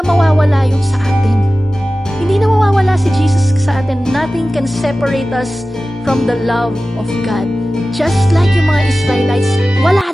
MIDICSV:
0, 0, Header, 1, 4, 480
1, 0, Start_track
1, 0, Tempo, 668896
1, 27, Time_signature, 6, 3, 24, 8
1, 7182, End_track
2, 0, Start_track
2, 0, Title_t, "Lead electric guitar"
2, 0, Program_c, 0, 29
2, 6052, Note_on_c, 0, 67, 62
2, 6287, Note_off_c, 0, 67, 0
2, 6306, Note_on_c, 0, 69, 89
2, 6883, Note_off_c, 0, 69, 0
2, 6886, Note_on_c, 0, 71, 88
2, 7000, Note_off_c, 0, 71, 0
2, 7011, Note_on_c, 0, 72, 98
2, 7182, Note_off_c, 0, 72, 0
2, 7182, End_track
3, 0, Start_track
3, 0, Title_t, "Steel-string acoustic guitar"
3, 0, Program_c, 1, 25
3, 28, Note_on_c, 1, 43, 71
3, 31, Note_on_c, 1, 50, 67
3, 31, Note_on_c, 1, 55, 81
3, 34, Note_on_c, 1, 60, 78
3, 37, Note_on_c, 1, 67, 74
3, 38, Note_on_c, 1, 62, 74
3, 497, Note_off_c, 1, 55, 0
3, 503, Note_off_c, 1, 60, 0
3, 505, Note_on_c, 1, 55, 59
3, 508, Note_off_c, 1, 43, 0
3, 510, Note_off_c, 1, 50, 0
3, 512, Note_on_c, 1, 60, 58
3, 513, Note_off_c, 1, 67, 0
3, 514, Note_off_c, 1, 62, 0
3, 517, Note_on_c, 1, 62, 65
3, 523, Note_on_c, 1, 67, 67
3, 740, Note_off_c, 1, 67, 0
3, 742, Note_off_c, 1, 62, 0
3, 747, Note_off_c, 1, 55, 0
3, 749, Note_on_c, 1, 67, 78
3, 750, Note_off_c, 1, 60, 0
3, 751, Note_on_c, 1, 62, 67
3, 756, Note_on_c, 1, 55, 64
3, 758, Note_on_c, 1, 60, 66
3, 761, Note_on_c, 1, 50, 53
3, 762, Note_on_c, 1, 43, 58
3, 1230, Note_off_c, 1, 67, 0
3, 1233, Note_off_c, 1, 55, 0
3, 1234, Note_off_c, 1, 60, 0
3, 1235, Note_off_c, 1, 50, 0
3, 1236, Note_off_c, 1, 43, 0
3, 1238, Note_on_c, 1, 67, 51
3, 1241, Note_off_c, 1, 62, 0
3, 1244, Note_on_c, 1, 62, 46
3, 1252, Note_on_c, 1, 55, 38
3, 1252, Note_on_c, 1, 60, 41
3, 1468, Note_off_c, 1, 55, 0
3, 1472, Note_off_c, 1, 62, 0
3, 1472, Note_on_c, 1, 43, 76
3, 1473, Note_off_c, 1, 60, 0
3, 1474, Note_off_c, 1, 67, 0
3, 1475, Note_on_c, 1, 50, 82
3, 1477, Note_on_c, 1, 55, 71
3, 1481, Note_on_c, 1, 60, 85
3, 1481, Note_on_c, 1, 62, 81
3, 1484, Note_on_c, 1, 67, 83
3, 1945, Note_off_c, 1, 55, 0
3, 1949, Note_off_c, 1, 60, 0
3, 1951, Note_off_c, 1, 43, 0
3, 1953, Note_off_c, 1, 50, 0
3, 1954, Note_on_c, 1, 55, 56
3, 1958, Note_off_c, 1, 67, 0
3, 1958, Note_on_c, 1, 60, 71
3, 1966, Note_off_c, 1, 62, 0
3, 1969, Note_on_c, 1, 62, 61
3, 1971, Note_on_c, 1, 67, 66
3, 2177, Note_off_c, 1, 67, 0
3, 2182, Note_off_c, 1, 62, 0
3, 2183, Note_off_c, 1, 60, 0
3, 2186, Note_on_c, 1, 67, 66
3, 2190, Note_off_c, 1, 55, 0
3, 2191, Note_on_c, 1, 60, 66
3, 2191, Note_on_c, 1, 62, 67
3, 2197, Note_on_c, 1, 50, 62
3, 2199, Note_on_c, 1, 55, 54
3, 2203, Note_on_c, 1, 43, 61
3, 2653, Note_off_c, 1, 67, 0
3, 2662, Note_on_c, 1, 67, 50
3, 2669, Note_off_c, 1, 60, 0
3, 2669, Note_off_c, 1, 62, 0
3, 2672, Note_on_c, 1, 62, 49
3, 2674, Note_off_c, 1, 50, 0
3, 2675, Note_off_c, 1, 55, 0
3, 2677, Note_off_c, 1, 43, 0
3, 2677, Note_on_c, 1, 60, 49
3, 2685, Note_on_c, 1, 55, 44
3, 2905, Note_off_c, 1, 62, 0
3, 2906, Note_off_c, 1, 55, 0
3, 2906, Note_on_c, 1, 46, 74
3, 2907, Note_off_c, 1, 67, 0
3, 2909, Note_on_c, 1, 53, 84
3, 2911, Note_off_c, 1, 60, 0
3, 2911, Note_on_c, 1, 50, 78
3, 2914, Note_on_c, 1, 58, 87
3, 2914, Note_on_c, 1, 62, 77
3, 2921, Note_on_c, 1, 70, 75
3, 3385, Note_off_c, 1, 53, 0
3, 3389, Note_off_c, 1, 46, 0
3, 3392, Note_off_c, 1, 50, 0
3, 3393, Note_off_c, 1, 58, 0
3, 3394, Note_on_c, 1, 53, 63
3, 3396, Note_off_c, 1, 70, 0
3, 3407, Note_off_c, 1, 62, 0
3, 3408, Note_on_c, 1, 58, 63
3, 3409, Note_on_c, 1, 62, 70
3, 3416, Note_on_c, 1, 70, 62
3, 3624, Note_off_c, 1, 62, 0
3, 3624, Note_off_c, 1, 70, 0
3, 3631, Note_off_c, 1, 58, 0
3, 3633, Note_off_c, 1, 53, 0
3, 3633, Note_on_c, 1, 62, 66
3, 3633, Note_on_c, 1, 70, 73
3, 3639, Note_on_c, 1, 58, 62
3, 3642, Note_on_c, 1, 50, 55
3, 3642, Note_on_c, 1, 53, 62
3, 3648, Note_on_c, 1, 46, 49
3, 4109, Note_off_c, 1, 70, 0
3, 4115, Note_off_c, 1, 58, 0
3, 4117, Note_off_c, 1, 50, 0
3, 4117, Note_off_c, 1, 53, 0
3, 4118, Note_on_c, 1, 70, 49
3, 4120, Note_off_c, 1, 46, 0
3, 4126, Note_off_c, 1, 62, 0
3, 4129, Note_on_c, 1, 62, 47
3, 4133, Note_on_c, 1, 58, 46
3, 4136, Note_on_c, 1, 53, 43
3, 4355, Note_off_c, 1, 70, 0
3, 4357, Note_off_c, 1, 53, 0
3, 4357, Note_on_c, 1, 46, 82
3, 4358, Note_on_c, 1, 50, 82
3, 4359, Note_off_c, 1, 58, 0
3, 4360, Note_off_c, 1, 62, 0
3, 4366, Note_on_c, 1, 53, 79
3, 4367, Note_on_c, 1, 62, 84
3, 4368, Note_on_c, 1, 58, 86
3, 4370, Note_on_c, 1, 70, 84
3, 4834, Note_off_c, 1, 46, 0
3, 4834, Note_off_c, 1, 50, 0
3, 4835, Note_off_c, 1, 53, 0
3, 4839, Note_off_c, 1, 58, 0
3, 4839, Note_off_c, 1, 62, 0
3, 4840, Note_off_c, 1, 70, 0
3, 4844, Note_on_c, 1, 53, 62
3, 4850, Note_on_c, 1, 58, 67
3, 4856, Note_on_c, 1, 62, 66
3, 4865, Note_on_c, 1, 70, 69
3, 5072, Note_off_c, 1, 70, 0
3, 5077, Note_off_c, 1, 53, 0
3, 5080, Note_off_c, 1, 58, 0
3, 5080, Note_off_c, 1, 62, 0
3, 5081, Note_on_c, 1, 70, 71
3, 5089, Note_on_c, 1, 62, 62
3, 5090, Note_on_c, 1, 58, 66
3, 5092, Note_on_c, 1, 53, 62
3, 5097, Note_on_c, 1, 46, 59
3, 5099, Note_on_c, 1, 50, 58
3, 5545, Note_off_c, 1, 70, 0
3, 5551, Note_off_c, 1, 62, 0
3, 5554, Note_on_c, 1, 70, 51
3, 5559, Note_on_c, 1, 62, 51
3, 5560, Note_off_c, 1, 58, 0
3, 5561, Note_off_c, 1, 53, 0
3, 5563, Note_off_c, 1, 46, 0
3, 5564, Note_off_c, 1, 50, 0
3, 5570, Note_on_c, 1, 58, 50
3, 5571, Note_on_c, 1, 53, 42
3, 5787, Note_on_c, 1, 43, 85
3, 5791, Note_on_c, 1, 50, 90
3, 5792, Note_off_c, 1, 53, 0
3, 5792, Note_off_c, 1, 62, 0
3, 5792, Note_off_c, 1, 70, 0
3, 5795, Note_on_c, 1, 55, 82
3, 5797, Note_off_c, 1, 58, 0
3, 5800, Note_on_c, 1, 60, 85
3, 5800, Note_on_c, 1, 62, 76
3, 5803, Note_on_c, 1, 67, 89
3, 6025, Note_off_c, 1, 67, 0
3, 6028, Note_off_c, 1, 43, 0
3, 6028, Note_off_c, 1, 62, 0
3, 6030, Note_off_c, 1, 50, 0
3, 6032, Note_off_c, 1, 55, 0
3, 6033, Note_on_c, 1, 67, 47
3, 6035, Note_off_c, 1, 60, 0
3, 6037, Note_on_c, 1, 62, 49
3, 6044, Note_on_c, 1, 60, 47
3, 6053, Note_on_c, 1, 55, 41
3, 6253, Note_off_c, 1, 55, 0
3, 6261, Note_off_c, 1, 60, 0
3, 6261, Note_on_c, 1, 55, 52
3, 6264, Note_off_c, 1, 62, 0
3, 6270, Note_on_c, 1, 60, 61
3, 6271, Note_off_c, 1, 67, 0
3, 6272, Note_on_c, 1, 62, 65
3, 6282, Note_on_c, 1, 67, 68
3, 6501, Note_off_c, 1, 67, 0
3, 6505, Note_off_c, 1, 55, 0
3, 6505, Note_off_c, 1, 62, 0
3, 6509, Note_off_c, 1, 60, 0
3, 6509, Note_on_c, 1, 67, 66
3, 6513, Note_on_c, 1, 62, 67
3, 6519, Note_on_c, 1, 50, 57
3, 6520, Note_on_c, 1, 55, 57
3, 6520, Note_on_c, 1, 60, 56
3, 6525, Note_on_c, 1, 43, 53
3, 6738, Note_off_c, 1, 55, 0
3, 6746, Note_on_c, 1, 55, 57
3, 6748, Note_off_c, 1, 67, 0
3, 6750, Note_off_c, 1, 62, 0
3, 6753, Note_off_c, 1, 50, 0
3, 6754, Note_off_c, 1, 60, 0
3, 6756, Note_off_c, 1, 43, 0
3, 6761, Note_on_c, 1, 60, 49
3, 6763, Note_on_c, 1, 62, 55
3, 6765, Note_on_c, 1, 67, 66
3, 6986, Note_off_c, 1, 67, 0
3, 6987, Note_off_c, 1, 55, 0
3, 6994, Note_off_c, 1, 60, 0
3, 6994, Note_on_c, 1, 67, 51
3, 6995, Note_off_c, 1, 62, 0
3, 7003, Note_on_c, 1, 62, 45
3, 7010, Note_on_c, 1, 60, 40
3, 7015, Note_on_c, 1, 55, 39
3, 7182, Note_off_c, 1, 55, 0
3, 7182, Note_off_c, 1, 60, 0
3, 7182, Note_off_c, 1, 62, 0
3, 7182, Note_off_c, 1, 67, 0
3, 7182, End_track
4, 0, Start_track
4, 0, Title_t, "Picked electric bass"
4, 0, Program_c, 2, 34
4, 25, Note_on_c, 2, 31, 72
4, 1440, Note_off_c, 2, 31, 0
4, 1473, Note_on_c, 2, 31, 75
4, 2884, Note_off_c, 2, 31, 0
4, 2910, Note_on_c, 2, 34, 68
4, 4322, Note_off_c, 2, 34, 0
4, 4352, Note_on_c, 2, 34, 72
4, 5762, Note_off_c, 2, 34, 0
4, 5794, Note_on_c, 2, 31, 99
4, 6429, Note_off_c, 2, 31, 0
4, 6512, Note_on_c, 2, 43, 90
4, 7147, Note_off_c, 2, 43, 0
4, 7182, End_track
0, 0, End_of_file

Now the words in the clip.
mawawala yun sa atin. Hindi na mawawala si Jesus sa atin. Nothing can separate us from the love of God. Just like yung mga Israelites, wala